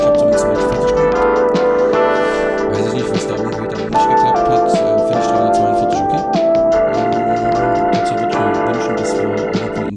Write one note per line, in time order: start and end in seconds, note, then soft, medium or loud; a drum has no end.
0.00 0.30 C3 medium
0.00 0.10 E3 medium
0.00 0.29 E3 medium
0.00 0.31 E3 medium
0.00 0.29 A3 medium
0.00 0.32 A3 medium
0.00 0.11 D4 medium
0.00 0.30 D4 medium
0.00 0.33 D4 medium
0.00 0.10 G4 medium
0.00 0.34 G4 medium
0.00 0.34 C5 medium
0.00 0.55 D5 loud
0.15 0.30 C2 medium
0.15 kick medium
0.15 closed hi-hat soft
0.31 1.18 G1 loud
0.31 1.00 E3 medium
0.31 3.88 G3 medium
0.31 1.00 A3 medium
0.31 1.01 D4 medium
0.31 3.89 G4 medium
0.31 1.02 G4 medium
0.31 3.88 A4 medium
0.31 3.88 B4 medium
0.31 1.02 B4 medium
0.31 closed hi-hat medium
0.55 2.91 B4 medium
0.55 snare soft
0.55 closed hi-hat soft
0.72 kick loud
0.72 closed hi-hat medium
0.94 1.09 F3 medium
0.94 1.09 D4 medium
0.94 1.09 A4 medium
0.94 closed hi-hat soft
1.11 1.44 D3 medium
1.11 1.81 A3 medium
1.11 1.44 B3 medium
1.11 1.81 D4 medium
1.11 1.80 E4 medium
1.11 1.44 F4 medium
1.11 1.81 G4 medium
1.11 1.21 G#4 medium
1.11 kick medium
1.15 closed hi-hat medium
1.21 1.85 A4 medium
1.36 closed hi-hat soft
1.52 1.84 D3 medium
1.52 1.84 B3 medium
1.52 1.84 F4 medium
1.52 snare loud
1.52 closed hi-hat medium
1.76 1.83 G1 soft
1.76 closed hi-hat soft
1.92 2.26 G1 medium
1.92 2.68 B2 medium
1.92 3.27 E3 medium
1.92 3.28 A3 medium
1.92 2.68 A3 medium
1.92 2.68 D4 medium
1.92 3.28 D4 medium
1.92 3.29 G4 medium
1.92 2.01 A4 medium
1.92 kick loud
1.92 closed hi-hat medium
2.01 3.32 B4 loud
2.15 closed hi-hat soft
2.34 closed hi-hat medium
2.58 closed hi-hat medium
2.73 3.39 G1 medium
2.73 closed hi-hat medium
2.98 closed hi-hat soft
3.14 snare loud
3.14 closed hi-hat medium
3.37 closed hi-hat soft
3.52 3.62 A1 soft
3.52 kick medium
3.52 closed hi-hat medium
3.75 3.95 A1 medium
3.75 snare soft
3.75 closed hi-hat soft
3.91 4.45 C2 loud
3.91 6.70 C3 medium
3.91 4.26 E3 medium
3.91 6.70 E3 medium
3.91 4.27 A3 medium
3.91 6.70 A3 medium
3.91 6.70 D4 medium
3.91 4.27 D4 medium
3.91 4.27 G4 medium
3.91 4.28 B4 medium
3.91 4.35 A5 loud
3.91 kick loud
3.91 closed hi-hat medium
4.17 closed hi-hat medium
4.32 5.00 E3 medium
4.32 5.01 A3 medium
4.32 5.01 D4 medium
4.32 5.02 G4 medium
4.32 5.02 A4 medium
4.32 4.76 F5 loud
4.36 closed hi-hat medium
4.56 closed hi-hat soft
4.74 5.13 E5 loud
4.74 snare loud
4.74 closed hi-hat medium
4.96 5.03 C2 soft
4.96 closed hi-hat soft
5.13 5.46 C2 loud
5.13 6.48 E3 medium
5.13 6.48 A3 medium
5.13 6.49 D4 medium
5.13 6.49 G4 medium
5.13 6.50 D5 medium
5.13 5.97 F5 loud
5.13 kick loud
5.13 snare soft
5.13 closed hi-hat medium
5.35 closed hi-hat soft
5.55 closed hi-hat medium
5.78 closed hi-hat soft
5.93 6.26 D2 medium
5.93 6.36 G5 loud
5.93 kick medium
5.93 closed hi-hat medium
6.17 closed hi-hat soft
6.33 6.42 C2 soft
6.33 6.96 E5 loud
6.33 snare loud
6.33 closed hi-hat medium
6.55 6.70 C2 medium
6.55 kick medium
6.55 closed hi-hat soft
6.71 7.58 G1 medium
6.71 7.41 E3 medium
6.71 9.90 G3 medium
6.71 7.41 A3 medium
6.71 7.42 D4 medium
6.71 9.90 A4 medium
6.71 9.90 B4 medium
6.71 9.90 F5 medium
6.71 closed hi-hat medium
6.75 7.42 G4 medium
6.75 7.42 B4 medium
6.94 9.32 F5 medium
6.94 snare soft
6.94 closed hi-hat medium
7.13 kick loud
7.13 closed hi-hat medium
7.36 closed hi-hat soft
7.52 8.21 E3 medium
7.52 8.21 A3 medium
7.52 8.22 D4 medium
7.52 8.22 G4 medium
7.52 7.61 A4 medium
7.52 kick medium
7.52 closed hi-hat medium
7.62 8.26 B4 medium
7.75 closed hi-hat soft
7.93 snare loud
7.93 closed hi-hat medium
8.15 8.22 G1 soft
8.15 closed hi-hat soft
8.32 8.66 G1 medium
8.32 9.68 E3 medium
8.32 9.68 A3 medium
8.32 9.69 D4 medium
8.32 9.69 G4 medium
8.32 9.69 B4 loud
8.32 kick loud
8.32 closed hi-hat medium
8.54 closed hi-hat soft
8.74 closed hi-hat medium
8.97 closed hi-hat soft
9.13 9.46 G1 medium
9.13 closed hi-hat medium
9.37 closed hi-hat soft
9.53 9.62 A1 soft
9.53 snare loud
9.53 closed hi-hat medium
9.75 9.90 A1 medium
9.75 closed hi-hat soft